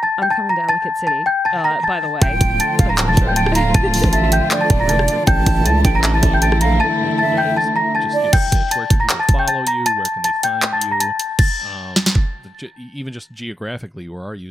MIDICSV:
0, 0, Header, 1, 6, 480
1, 0, Start_track
1, 0, Tempo, 382166
1, 863, Time_signature, 4, 2, 24, 8
1, 17337, End_track
2, 0, Start_track
2, 0, Title_t, "Celesta"
2, 0, Program_c, 0, 8
2, 33, Note_on_c, 0, 81, 73
2, 42, Note_on_c, 0, 93, 59
2, 224, Note_off_c, 0, 81, 0
2, 230, Note_off_c, 0, 93, 0
2, 276, Note_on_c, 0, 79, 72
2, 285, Note_on_c, 0, 91, 61
2, 364, Note_off_c, 0, 79, 0
2, 370, Note_off_c, 0, 91, 0
2, 382, Note_on_c, 0, 81, 89
2, 392, Note_on_c, 0, 93, 67
2, 575, Note_off_c, 0, 81, 0
2, 581, Note_off_c, 0, 93, 0
2, 621, Note_on_c, 0, 82, 81
2, 630, Note_on_c, 0, 94, 57
2, 814, Note_off_c, 0, 82, 0
2, 820, Note_off_c, 0, 94, 0
2, 861, Note_on_c, 0, 81, 108
2, 871, Note_on_c, 0, 93, 83
2, 1313, Note_off_c, 0, 81, 0
2, 1318, Note_off_c, 0, 93, 0
2, 1342, Note_on_c, 0, 81, 88
2, 1351, Note_on_c, 0, 93, 66
2, 1535, Note_off_c, 0, 81, 0
2, 1540, Note_off_c, 0, 93, 0
2, 1582, Note_on_c, 0, 79, 87
2, 1592, Note_on_c, 0, 91, 67
2, 1775, Note_off_c, 0, 79, 0
2, 1781, Note_off_c, 0, 91, 0
2, 1823, Note_on_c, 0, 81, 81
2, 1833, Note_on_c, 0, 93, 66
2, 2015, Note_off_c, 0, 81, 0
2, 2022, Note_off_c, 0, 93, 0
2, 2063, Note_on_c, 0, 82, 78
2, 2074, Note_on_c, 0, 94, 64
2, 2255, Note_off_c, 0, 82, 0
2, 2262, Note_off_c, 0, 94, 0
2, 2304, Note_on_c, 0, 81, 73
2, 2313, Note_on_c, 0, 93, 55
2, 2755, Note_off_c, 0, 81, 0
2, 2760, Note_off_c, 0, 93, 0
2, 2785, Note_on_c, 0, 79, 108
2, 2795, Note_on_c, 0, 91, 80
2, 3235, Note_off_c, 0, 79, 0
2, 3241, Note_off_c, 0, 91, 0
2, 3263, Note_on_c, 0, 81, 84
2, 3273, Note_on_c, 0, 93, 69
2, 3608, Note_off_c, 0, 81, 0
2, 3613, Note_off_c, 0, 93, 0
2, 3632, Note_on_c, 0, 82, 77
2, 3643, Note_on_c, 0, 94, 62
2, 3824, Note_off_c, 0, 82, 0
2, 3830, Note_off_c, 0, 94, 0
2, 3868, Note_on_c, 0, 81, 84
2, 3879, Note_on_c, 0, 93, 67
2, 4062, Note_off_c, 0, 81, 0
2, 4068, Note_off_c, 0, 93, 0
2, 4112, Note_on_c, 0, 79, 78
2, 4122, Note_on_c, 0, 91, 59
2, 4202, Note_off_c, 0, 79, 0
2, 4208, Note_off_c, 0, 91, 0
2, 4221, Note_on_c, 0, 81, 88
2, 4231, Note_on_c, 0, 93, 66
2, 4414, Note_off_c, 0, 81, 0
2, 4420, Note_off_c, 0, 93, 0
2, 4464, Note_on_c, 0, 82, 86
2, 4474, Note_on_c, 0, 94, 61
2, 4656, Note_off_c, 0, 82, 0
2, 4662, Note_off_c, 0, 94, 0
2, 4703, Note_on_c, 0, 81, 112
2, 4713, Note_on_c, 0, 93, 85
2, 5154, Note_off_c, 0, 81, 0
2, 5160, Note_off_c, 0, 93, 0
2, 5181, Note_on_c, 0, 81, 89
2, 5191, Note_on_c, 0, 93, 67
2, 5374, Note_off_c, 0, 81, 0
2, 5380, Note_off_c, 0, 93, 0
2, 5429, Note_on_c, 0, 79, 89
2, 5439, Note_on_c, 0, 91, 67
2, 5771, Note_off_c, 0, 79, 0
2, 5776, Note_off_c, 0, 91, 0
2, 5788, Note_on_c, 0, 81, 89
2, 5798, Note_on_c, 0, 93, 67
2, 5981, Note_off_c, 0, 81, 0
2, 5987, Note_off_c, 0, 93, 0
2, 6026, Note_on_c, 0, 82, 80
2, 6036, Note_on_c, 0, 94, 60
2, 6118, Note_off_c, 0, 82, 0
2, 6124, Note_off_c, 0, 94, 0
2, 6143, Note_on_c, 0, 81, 85
2, 6153, Note_on_c, 0, 93, 65
2, 6594, Note_off_c, 0, 81, 0
2, 6600, Note_off_c, 0, 93, 0
2, 6619, Note_on_c, 0, 79, 99
2, 6629, Note_on_c, 0, 91, 76
2, 7072, Note_off_c, 0, 79, 0
2, 7077, Note_off_c, 0, 91, 0
2, 7103, Note_on_c, 0, 81, 77
2, 7113, Note_on_c, 0, 93, 58
2, 7448, Note_off_c, 0, 81, 0
2, 7453, Note_off_c, 0, 93, 0
2, 7475, Note_on_c, 0, 82, 79
2, 7486, Note_on_c, 0, 94, 61
2, 7666, Note_off_c, 0, 82, 0
2, 7672, Note_off_c, 0, 94, 0
2, 7713, Note_on_c, 0, 81, 75
2, 7723, Note_on_c, 0, 93, 60
2, 7904, Note_off_c, 0, 81, 0
2, 7911, Note_off_c, 0, 93, 0
2, 7955, Note_on_c, 0, 79, 73
2, 7966, Note_on_c, 0, 91, 60
2, 8044, Note_off_c, 0, 79, 0
2, 8050, Note_off_c, 0, 91, 0
2, 8063, Note_on_c, 0, 81, 87
2, 8073, Note_on_c, 0, 93, 64
2, 8255, Note_off_c, 0, 81, 0
2, 8261, Note_off_c, 0, 93, 0
2, 8303, Note_on_c, 0, 82, 78
2, 8313, Note_on_c, 0, 94, 58
2, 8495, Note_off_c, 0, 82, 0
2, 8501, Note_off_c, 0, 94, 0
2, 8541, Note_on_c, 0, 81, 103
2, 8550, Note_on_c, 0, 93, 83
2, 8993, Note_off_c, 0, 81, 0
2, 8998, Note_off_c, 0, 93, 0
2, 9020, Note_on_c, 0, 81, 83
2, 9030, Note_on_c, 0, 93, 67
2, 9214, Note_off_c, 0, 81, 0
2, 9220, Note_off_c, 0, 93, 0
2, 9261, Note_on_c, 0, 79, 87
2, 9271, Note_on_c, 0, 91, 72
2, 9455, Note_off_c, 0, 79, 0
2, 9460, Note_off_c, 0, 91, 0
2, 9502, Note_on_c, 0, 81, 82
2, 9513, Note_on_c, 0, 93, 66
2, 9695, Note_off_c, 0, 81, 0
2, 9701, Note_off_c, 0, 93, 0
2, 9742, Note_on_c, 0, 82, 80
2, 9752, Note_on_c, 0, 94, 65
2, 9935, Note_off_c, 0, 82, 0
2, 9941, Note_off_c, 0, 94, 0
2, 9982, Note_on_c, 0, 81, 71
2, 9993, Note_on_c, 0, 93, 55
2, 10434, Note_off_c, 0, 81, 0
2, 10439, Note_off_c, 0, 93, 0
2, 10460, Note_on_c, 0, 79, 105
2, 10470, Note_on_c, 0, 91, 82
2, 10913, Note_off_c, 0, 79, 0
2, 10918, Note_off_c, 0, 91, 0
2, 10940, Note_on_c, 0, 81, 78
2, 10950, Note_on_c, 0, 93, 61
2, 11286, Note_off_c, 0, 81, 0
2, 11292, Note_off_c, 0, 93, 0
2, 11303, Note_on_c, 0, 82, 70
2, 11313, Note_on_c, 0, 94, 64
2, 11498, Note_off_c, 0, 82, 0
2, 11504, Note_off_c, 0, 94, 0
2, 11548, Note_on_c, 0, 81, 81
2, 11558, Note_on_c, 0, 93, 64
2, 11741, Note_off_c, 0, 81, 0
2, 11747, Note_off_c, 0, 93, 0
2, 11788, Note_on_c, 0, 79, 70
2, 11799, Note_on_c, 0, 91, 57
2, 11879, Note_off_c, 0, 79, 0
2, 11886, Note_off_c, 0, 91, 0
2, 11904, Note_on_c, 0, 81, 85
2, 11913, Note_on_c, 0, 93, 70
2, 12096, Note_off_c, 0, 81, 0
2, 12102, Note_off_c, 0, 93, 0
2, 12146, Note_on_c, 0, 82, 82
2, 12156, Note_on_c, 0, 94, 58
2, 12337, Note_off_c, 0, 82, 0
2, 12343, Note_off_c, 0, 94, 0
2, 12382, Note_on_c, 0, 81, 99
2, 12392, Note_on_c, 0, 93, 81
2, 12834, Note_off_c, 0, 81, 0
2, 12839, Note_off_c, 0, 93, 0
2, 12865, Note_on_c, 0, 81, 83
2, 12875, Note_on_c, 0, 93, 61
2, 13056, Note_off_c, 0, 81, 0
2, 13063, Note_off_c, 0, 93, 0
2, 13105, Note_on_c, 0, 79, 84
2, 13114, Note_on_c, 0, 91, 62
2, 13449, Note_off_c, 0, 79, 0
2, 13454, Note_off_c, 0, 91, 0
2, 13471, Note_on_c, 0, 81, 77
2, 13480, Note_on_c, 0, 93, 63
2, 13663, Note_off_c, 0, 81, 0
2, 13669, Note_off_c, 0, 93, 0
2, 13708, Note_on_c, 0, 82, 69
2, 13718, Note_on_c, 0, 94, 60
2, 13799, Note_off_c, 0, 82, 0
2, 13805, Note_off_c, 0, 94, 0
2, 13817, Note_on_c, 0, 81, 79
2, 13827, Note_on_c, 0, 93, 60
2, 14271, Note_off_c, 0, 81, 0
2, 14276, Note_off_c, 0, 93, 0
2, 14302, Note_on_c, 0, 93, 80
2, 15692, Note_off_c, 0, 93, 0
2, 17337, End_track
3, 0, Start_track
3, 0, Title_t, "Flute"
3, 0, Program_c, 1, 73
3, 2781, Note_on_c, 1, 79, 98
3, 3459, Note_off_c, 1, 79, 0
3, 3499, Note_on_c, 1, 77, 86
3, 3729, Note_off_c, 1, 77, 0
3, 3741, Note_on_c, 1, 81, 85
3, 4193, Note_off_c, 1, 81, 0
3, 4224, Note_on_c, 1, 79, 89
3, 4452, Note_off_c, 1, 79, 0
3, 4463, Note_on_c, 1, 77, 89
3, 4691, Note_off_c, 1, 77, 0
3, 5187, Note_on_c, 1, 76, 89
3, 5637, Note_off_c, 1, 76, 0
3, 5666, Note_on_c, 1, 74, 98
3, 6574, Note_off_c, 1, 74, 0
3, 6621, Note_on_c, 1, 81, 122
3, 7299, Note_off_c, 1, 81, 0
3, 7342, Note_on_c, 1, 79, 86
3, 7570, Note_off_c, 1, 79, 0
3, 7577, Note_on_c, 1, 81, 88
3, 8031, Note_off_c, 1, 81, 0
3, 8060, Note_on_c, 1, 79, 76
3, 8289, Note_off_c, 1, 79, 0
3, 8304, Note_on_c, 1, 77, 89
3, 8531, Note_off_c, 1, 77, 0
3, 9028, Note_on_c, 1, 76, 87
3, 9477, Note_off_c, 1, 76, 0
3, 10221, Note_on_c, 1, 74, 93
3, 10450, Note_off_c, 1, 74, 0
3, 17337, End_track
4, 0, Start_track
4, 0, Title_t, "String section"
4, 0, Program_c, 2, 48
4, 2782, Note_on_c, 2, 50, 79
4, 2782, Note_on_c, 2, 53, 75
4, 2782, Note_on_c, 2, 57, 71
4, 2783, Note_on_c, 2, 65, 83
4, 6584, Note_off_c, 2, 53, 0
4, 6584, Note_off_c, 2, 57, 0
4, 6585, Note_off_c, 2, 65, 0
4, 6621, Note_on_c, 2, 52, 71
4, 6621, Note_on_c, 2, 64, 87
4, 6622, Note_on_c, 2, 57, 72
4, 10412, Note_off_c, 2, 50, 0
4, 10424, Note_off_c, 2, 52, 0
4, 10424, Note_off_c, 2, 57, 0
4, 10424, Note_off_c, 2, 64, 0
4, 17337, End_track
5, 0, Start_track
5, 0, Title_t, "808-style bass"
5, 0, Program_c, 3, 38
5, 2783, Note_on_c, 3, 26, 112
5, 3013, Note_off_c, 3, 26, 0
5, 3023, Note_on_c, 3, 26, 104
5, 3253, Note_off_c, 3, 26, 0
5, 3503, Note_on_c, 3, 26, 109
5, 3869, Note_on_c, 3, 29, 107
5, 3888, Note_off_c, 3, 26, 0
5, 3977, Note_off_c, 3, 29, 0
5, 3983, Note_on_c, 3, 26, 102
5, 4674, Note_off_c, 3, 26, 0
5, 4703, Note_on_c, 3, 26, 114
5, 5056, Note_off_c, 3, 26, 0
5, 5070, Note_on_c, 3, 33, 107
5, 5531, Note_off_c, 3, 33, 0
5, 5903, Note_on_c, 3, 26, 106
5, 6142, Note_on_c, 3, 29, 103
5, 6161, Note_off_c, 3, 26, 0
5, 6371, Note_off_c, 3, 29, 0
5, 6623, Note_on_c, 3, 33, 111
5, 6853, Note_off_c, 3, 33, 0
5, 6864, Note_on_c, 3, 33, 114
5, 7102, Note_on_c, 3, 37, 100
5, 7121, Note_off_c, 3, 33, 0
5, 7331, Note_off_c, 3, 37, 0
5, 7344, Note_on_c, 3, 33, 105
5, 7804, Note_off_c, 3, 33, 0
5, 7824, Note_on_c, 3, 33, 109
5, 8303, Note_on_c, 3, 34, 99
5, 8322, Note_off_c, 3, 33, 0
5, 8487, Note_on_c, 3, 33, 99
5, 8506, Note_off_c, 3, 34, 0
5, 8540, Note_off_c, 3, 33, 0
5, 17337, End_track
6, 0, Start_track
6, 0, Title_t, "Drums"
6, 2783, Note_on_c, 9, 36, 120
6, 2783, Note_on_c, 9, 42, 79
6, 2908, Note_off_c, 9, 36, 0
6, 2909, Note_off_c, 9, 42, 0
6, 3023, Note_on_c, 9, 36, 94
6, 3024, Note_on_c, 9, 42, 85
6, 3149, Note_off_c, 9, 36, 0
6, 3150, Note_off_c, 9, 42, 0
6, 3264, Note_on_c, 9, 42, 80
6, 3389, Note_off_c, 9, 42, 0
6, 3503, Note_on_c, 9, 36, 99
6, 3504, Note_on_c, 9, 42, 83
6, 3629, Note_off_c, 9, 36, 0
6, 3630, Note_off_c, 9, 42, 0
6, 3743, Note_on_c, 9, 42, 77
6, 3744, Note_on_c, 9, 39, 113
6, 3869, Note_off_c, 9, 39, 0
6, 3869, Note_off_c, 9, 42, 0
6, 3982, Note_on_c, 9, 42, 79
6, 3983, Note_on_c, 9, 36, 104
6, 4108, Note_off_c, 9, 42, 0
6, 4109, Note_off_c, 9, 36, 0
6, 4222, Note_on_c, 9, 42, 96
6, 4348, Note_off_c, 9, 42, 0
6, 4351, Note_on_c, 9, 37, 90
6, 4461, Note_on_c, 9, 42, 71
6, 4476, Note_off_c, 9, 37, 0
6, 4587, Note_off_c, 9, 42, 0
6, 4703, Note_on_c, 9, 36, 124
6, 4704, Note_on_c, 9, 42, 79
6, 4829, Note_off_c, 9, 36, 0
6, 4829, Note_off_c, 9, 42, 0
6, 4945, Note_on_c, 9, 46, 86
6, 5070, Note_off_c, 9, 46, 0
6, 5070, Note_on_c, 9, 36, 100
6, 5184, Note_on_c, 9, 42, 71
6, 5196, Note_off_c, 9, 36, 0
6, 5309, Note_off_c, 9, 42, 0
6, 5424, Note_on_c, 9, 42, 91
6, 5550, Note_off_c, 9, 42, 0
6, 5663, Note_on_c, 9, 42, 77
6, 5664, Note_on_c, 9, 39, 115
6, 5789, Note_off_c, 9, 39, 0
6, 5789, Note_off_c, 9, 42, 0
6, 5902, Note_on_c, 9, 42, 84
6, 5904, Note_on_c, 9, 36, 103
6, 6028, Note_off_c, 9, 42, 0
6, 6029, Note_off_c, 9, 36, 0
6, 6142, Note_on_c, 9, 42, 94
6, 6267, Note_off_c, 9, 42, 0
6, 6271, Note_on_c, 9, 37, 91
6, 6381, Note_on_c, 9, 42, 70
6, 6396, Note_off_c, 9, 37, 0
6, 6507, Note_off_c, 9, 42, 0
6, 6623, Note_on_c, 9, 36, 124
6, 6623, Note_on_c, 9, 42, 81
6, 6748, Note_off_c, 9, 36, 0
6, 6748, Note_off_c, 9, 42, 0
6, 6863, Note_on_c, 9, 36, 97
6, 6864, Note_on_c, 9, 42, 87
6, 6989, Note_off_c, 9, 36, 0
6, 6989, Note_off_c, 9, 42, 0
6, 7103, Note_on_c, 9, 42, 78
6, 7229, Note_off_c, 9, 42, 0
6, 7343, Note_on_c, 9, 36, 103
6, 7343, Note_on_c, 9, 42, 82
6, 7468, Note_off_c, 9, 42, 0
6, 7469, Note_off_c, 9, 36, 0
6, 7582, Note_on_c, 9, 42, 77
6, 7583, Note_on_c, 9, 39, 114
6, 7708, Note_off_c, 9, 42, 0
6, 7709, Note_off_c, 9, 39, 0
6, 7822, Note_on_c, 9, 42, 80
6, 7823, Note_on_c, 9, 36, 104
6, 7947, Note_off_c, 9, 42, 0
6, 7949, Note_off_c, 9, 36, 0
6, 8061, Note_on_c, 9, 42, 95
6, 8187, Note_off_c, 9, 42, 0
6, 8190, Note_on_c, 9, 37, 91
6, 8300, Note_on_c, 9, 42, 68
6, 8316, Note_off_c, 9, 37, 0
6, 8426, Note_off_c, 9, 42, 0
6, 10462, Note_on_c, 9, 42, 78
6, 10462, Note_on_c, 9, 49, 88
6, 10463, Note_on_c, 9, 36, 116
6, 10588, Note_off_c, 9, 36, 0
6, 10588, Note_off_c, 9, 42, 0
6, 10588, Note_off_c, 9, 49, 0
6, 10703, Note_on_c, 9, 36, 93
6, 10704, Note_on_c, 9, 42, 84
6, 10829, Note_off_c, 9, 36, 0
6, 10830, Note_off_c, 9, 42, 0
6, 10944, Note_on_c, 9, 42, 78
6, 11069, Note_off_c, 9, 42, 0
6, 11183, Note_on_c, 9, 36, 93
6, 11184, Note_on_c, 9, 42, 79
6, 11309, Note_off_c, 9, 36, 0
6, 11309, Note_off_c, 9, 42, 0
6, 11423, Note_on_c, 9, 42, 77
6, 11424, Note_on_c, 9, 39, 112
6, 11549, Note_off_c, 9, 39, 0
6, 11549, Note_off_c, 9, 42, 0
6, 11663, Note_on_c, 9, 42, 77
6, 11664, Note_on_c, 9, 36, 100
6, 11789, Note_off_c, 9, 36, 0
6, 11789, Note_off_c, 9, 42, 0
6, 11902, Note_on_c, 9, 42, 90
6, 12027, Note_off_c, 9, 42, 0
6, 12140, Note_on_c, 9, 42, 69
6, 12266, Note_off_c, 9, 42, 0
6, 12383, Note_on_c, 9, 42, 76
6, 12508, Note_off_c, 9, 42, 0
6, 12624, Note_on_c, 9, 42, 76
6, 12749, Note_off_c, 9, 42, 0
6, 12863, Note_on_c, 9, 42, 72
6, 12989, Note_off_c, 9, 42, 0
6, 13103, Note_on_c, 9, 42, 83
6, 13229, Note_off_c, 9, 42, 0
6, 13342, Note_on_c, 9, 42, 70
6, 13343, Note_on_c, 9, 39, 109
6, 13468, Note_off_c, 9, 42, 0
6, 13469, Note_off_c, 9, 39, 0
6, 13583, Note_on_c, 9, 42, 80
6, 13708, Note_off_c, 9, 42, 0
6, 13821, Note_on_c, 9, 42, 89
6, 13947, Note_off_c, 9, 42, 0
6, 14061, Note_on_c, 9, 42, 68
6, 14186, Note_off_c, 9, 42, 0
6, 14303, Note_on_c, 9, 36, 103
6, 14303, Note_on_c, 9, 49, 84
6, 14428, Note_off_c, 9, 49, 0
6, 14429, Note_off_c, 9, 36, 0
6, 15023, Note_on_c, 9, 38, 58
6, 15149, Note_off_c, 9, 38, 0
6, 15150, Note_on_c, 9, 38, 71
6, 15263, Note_on_c, 9, 36, 83
6, 15276, Note_off_c, 9, 38, 0
6, 15389, Note_off_c, 9, 36, 0
6, 17337, End_track
0, 0, End_of_file